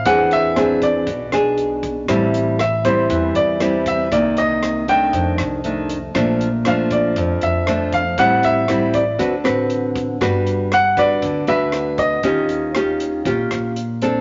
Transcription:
<<
  \new Staff \with { instrumentName = "Grand piano" } { \time 4/4 \key a \phrygian \tempo 4 = 118 fis''8 e''4 d''4 r4. | r4 e''8 c''4 d''4 e''8 | d''8 ees''4 g''4 r4. | r4 f''8 d''4 e''4 f''8 |
fis''8 e''4 d''4 r4. | r4 fis''8 d''4 e''4 ees''8~ | ees''2. r4 | }
  \new Staff \with { instrumentName = "Nylon-string guitar" } { \time 4/4 \key a \phrygian << { <c' d' gis'>4 <c' d' gis'>4 r8 <d' gis'>4. | <g c' e'>4 r8 <g c' e'>4. <g c' e'>4 | <ees bes>4. <ees a d'>4. <ees a d'>8 r8 | <f a d'>8 r8 <f a d'>2 <f a d'>8 r8 |
<g c' e'>4 <g c' e'>8 r8 <c' fis' b'>8 <c' fis' b'>4. | <d' fis' b'>4 r8 <d' fis' b'>4 <d' fis' b'>4. | <des' f' g'>4 <des' f' g'>4 <des' f' g'>4 r8 <c' d' a'>8 | } \\ { e2 b,2 | a,2 e2 | c2 f,2 | bes,2 f,2 |
a,2 d2 | g2 d2 | ees2 bes,2 | } >> }
  \new Staff \with { instrumentName = "Upright bass" } { \clef bass \time 4/4 \key a \phrygian e,2 b,,8 b,,4. | a,,2 e,8 e,4. | c,2 f,8 c,4. | bes,,2 f,8 f,4. |
a,,2 d,8 a,,4. | g,,2 d,8 d,4. | ees,2 bes,,8 bes,,4. | }
  \new DrumStaff \with { instrumentName = "Drums" } \drummode { \time 4/4 <hh bd>8 hh8 <hh ss>8 <hh bd>8 <hh bd>8 <hh ss>8 hh8 <hh bd>8 | <hh bd ss>8 hh8 <hh ss>8 <hh bd>8 <hh bd>8 hh8 <hh ss>8 <hh bd>8 | <hh bd>8 hh8 <hh ss>8 hh8 <hh bd>8 <hh ss>8 hh8 hh8 | <hh bd ss>8 hh8 <hh ss>8 <hh bd>8 <hh bd>8 hh8 <hh ss>8 <hh bd>8 |
<hh bd>8 hh8 <hh ss>8 <hh bd>8 <hh bd>8 <hh ss>8 hh8 <hh bd>8 | <hh bd ss>8 hh8 <hh ss>8 <hh bd>8 <hh bd>8 hh8 <hh ss>8 <hh bd>8 | <hh bd>8 hh8 <hh ss>8 hh8 <hh bd>8 <hh ss>8 hh8 hh8 | }
>>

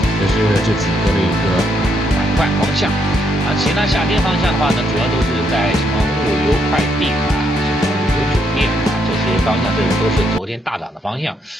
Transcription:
<<
  \new Staff \with { instrumentName = "Distorted electric guitar" } { \time 4/4 \key a \dorian \tempo 4 = 116 <a, e c' e' a'>8 <a, e c' e' a'>8 <a, e c' e' a'>8 <a, e c' e' a'>8 <a, e c' e' a'>8 <a, e c' e' a'>8 <a, e c' e' a'>8 <a, e c' e' a'>8 | <g, d g b d' g'>8 <g, d g b d' g'>8 <g, d g b d' g'>8 <g, d g b d' g'>8 <g, d g b d' g'>8 <g, d g b d' g'>8 <g, d g b d' g'>8 <g, d g b d' g'>8 | <a, e c' e' a'>8 <a, e c' e' a'>8 <a, e c' e' a'>8 <a, e c' e' a'>8 <a, e c' e' a'>8 <a, e c' e' a'>8 <a, e c' e' a'>8 <d d' fis' a'>8 | <d d' fis' a'>8 <d d' fis' a'>8 <d d' fis' a'>8 <d d' fis' a'>8 <d d' fis' a'>8 <d d' fis' a'>8 <d d' fis' a'>8 <d d' fis' a'>8 |
<a, a c' e' a'>8 <a, a c' e' a'>8 <a, a c' e' a'>8 <a, a c' e' a'>8 <a, a c' e' a'>8 <a, a c' e' a'>8 <a, a c' e' a'>8 <a, a c' e' a'>8 | }
  \new Staff \with { instrumentName = "Overdriven electric guitar" } { \time 4/4 \key a \dorian <a, e c' e' a'>8 <a, e c' e' a'>8 <a, e c' e' a'>8 <a, e c' e' a'>8 <a, e c' e' a'>8 <a, e c' e' a'>8 <a, e c' e' a'>8 <a, e c' e' a'>8 | <g, d g b d' g'>8 <g, d g b d' g'>8 <g, d g b d' g'>8 <g, d g b d' g'>8 <g, d g b d' g'>8 <g, d g b d' g'>8 <g, d g b d' g'>8 <g, d g b d' g'>8 | <a, e c' e' a'>8 <a, e c' e' a'>8 <a, e c' e' a'>8 <a, e c' e' a'>8 <a, e c' e' a'>8 <a, e c' e' a'>8 <a, e c' e' a'>8 <d d' fis' a'>8 | <d d' fis' a'>8 <d d' fis' a'>8 <d d' fis' a'>8 <d d' fis' a'>8 <d d' fis' a'>8 <d d' fis' a'>8 <d d' fis' a'>8 <d d' fis' a'>8 |
<a, a c' e' c''>8 <a, a c' e' c''>8 <a, a c' e' c''>8 <a, a c' e' c''>8 <a, a c' e' c''>8 <a, a c' e' c''>8 <a, a c' e' c''>8 <a, a c' e' c''>8 | }
  \new Staff \with { instrumentName = "Fingered electric bass" } { \clef bass \time 4/4 \key a \dorian a,,8 a,,8 a,,8 a,,8 e,8 a,,8 a,,8 a,,8 | g,,8 g,,8 g,,8 g,,8 g,,4 c,8 gis,,8 | a,,8 a,,8 a,,8 a,,8 e,8 a,,8 cis,8 d,8 | d,8 d,8 d,8 d,8 d,4 g,8 gis,,8 |
a,,8 a,,8 a,,8 a,,8 e,8 a,,8 a,,8 a,,8 | }
  \new DrumStaff \with { instrumentName = "Drums" } \drummode { \time 4/4 <cymc bd>8 <hh bd>8 <hh sn>8 hh8 <hh bd>8 hh8 <hh sn>8 <hh bd>8 | <hh bd>8 <hh bd>8 <hh sn>8 hh16 sn16 <hh bd>8 hh8 <hh sn>8 <hh bd>8 | <hh bd>8 <hh bd>8 <hh sn>8 hh8 <hh bd>8 hh8 <hh sn>8 <hh bd>8 | hh8 <hh bd>8 <hh sn>8 hh8 <hh bd>8 hh8 <hh sn>8 <hh bd>8 |
<hh bd>8 <hh bd>8 <hh sn>8 hh16 sn16 <hh bd>8 hh8 <hh sn>8 <hh bd>8 | }
>>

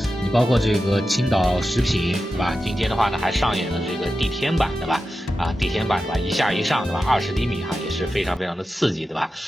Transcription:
<<
  \new Staff \with { instrumentName = "Lead electric guitar" } { \time 4/4 \key e \dorian \tempo 4 = 86 g'8 a'8 d''4 g'4. r8 | g'8 a'4 g'4. r4 | g'8 a'8 c''4 g'4. r8 | }
  \new Staff \with { instrumentName = "Tine electric piano" } { \time 4/4 \key e \dorian <g a d' e'>8 r16 <g a d' e'>16 r16 <g a d' dis' e'>4~ <g a d' dis' e'>16 r4 <fis g b e' fis''>8~ | <fis g b e' fis''>8 r16 <g b e' fis'>16 r16 <g b e' fis''>4~ <g b e' fis''>16 r4. | <a c' f' g'>8 r16 <a c' f' a'>16 r16 <a c' f' g'>4~ <a c' f' g'>16 r4. | }
  \new Staff \with { instrumentName = "Fretless electric bass" } { \clef bass \time 4/4 \key e \dorian a,,8. a,,16 r16 a,16 r16 e,16 a,,8 b,,8 r16 a,,16 e,,16 fis,,16 | e,,8. e,,16 r16 e,16 r16 b,,16 r8 e,,8 r8 fis,,8 | f,8. f,16 r16 f16 r16 f,16 g,8 f,8 r16 e,16 b,,16 c,16 | }
  \new DrumStaff \with { instrumentName = "Drums" } \drummode { \time 4/4 <hh bd>16 hh16 hh16 <hh bd>16 <hh sn>16 hh16 hh16 hh16 <hh bd>16 hh16 <hh bd>16 hh16 <hh sn>16 hh16 hho16 hh16 | <hh bd>16 hh16 hh16 <hh bd>16 <hh sn>16 hh16 hh16 hh16 <hh bd>16 hh16 <hh bd>16 hh16 sn8 toml16 tomfh16 | <hh bd>16 hh16 hh16 <hh bd>16 <hh sn>16 hh16 hh16 hh16 <hh bd>16 hh16 <hh bd>16 hh16 <hh sn>16 hh16 hho16 hh16 | }
>>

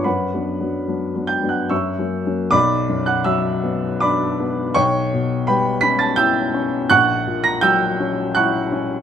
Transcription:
<<
  \new Staff \with { instrumentName = "Upright piano" } { \time 3/4 \key b \minor \tempo 4 = 81 <b' fis'' b''>4. <g'' g'''>16 <fis'' fis'''>16 <e'' cis''' e'''>4 | <d'' b'' d'''>8. <fis'' fis'''>16 <e'' e'''>4 <d'' b'' d'''>4 | <cis'' g'' cis'''>4 <b' g'' b''>8 <b'' b'''>16 <a'' a'''>16 <g'' e''' g'''>4 | <fis'' cis''' fis'''>8. <ais'' ais'''>16 <g'' e''' g'''>4 <fis'' cis''' fis'''>4 | }
  \new Staff \with { instrumentName = "Upright piano" } { \time 3/4 \key b \minor \tuplet 3/2 { fis,8 <fis b d'>8 <fis b d'>8 <fis b d'>8 <fis b d'>8 <fis b d'>8 fis,8 <fis ais cis'>8 <fis ais cis'>8 } | b,,8 fis,8 fis8 b8 d'8 b8 | b,,8 b,8 g8 cis'8 e'8 cis'8 | ais,,8 ais,8 fis8 cis'8 e'8 cis'8 | }
>>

